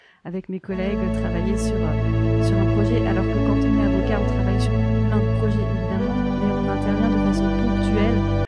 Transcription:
0.70 5.96 A1 soft
0.70 5.96 A2 soft
0.70 1.99 A3 soft
0.70 5.96 A4 soft
0.70 5.97 C#5 soft
0.70 5.97 E5 soft
2.02 3.32 E4 medium
3.34 3.99 C#4 soft
4.02 4.68 B3 soft
4.67 5.97 A3 soft
5.99 8.45 G1 soft
5.99 8.45 G2 soft
5.99 6.66 B3 soft
5.99 8.45 B4 soft
5.99 8.45 D5 soft
5.99 8.45 G5 soft
6.66 7.32 D4 soft
7.33 8.45 E4 medium

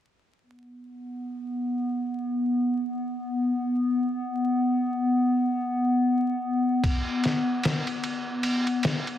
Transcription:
0.43 9.18 B3 medium
6.84 kick medium
6.84 ride medium
7.24 snare soft
7.24 ride medium
7.63 snare loud
7.63 ride medium
7.87 ride soft
8.04 ride medium
8.43 ride medium
8.67 ride soft
8.83 snare medium
8.83 ride medium
9.07 ride soft

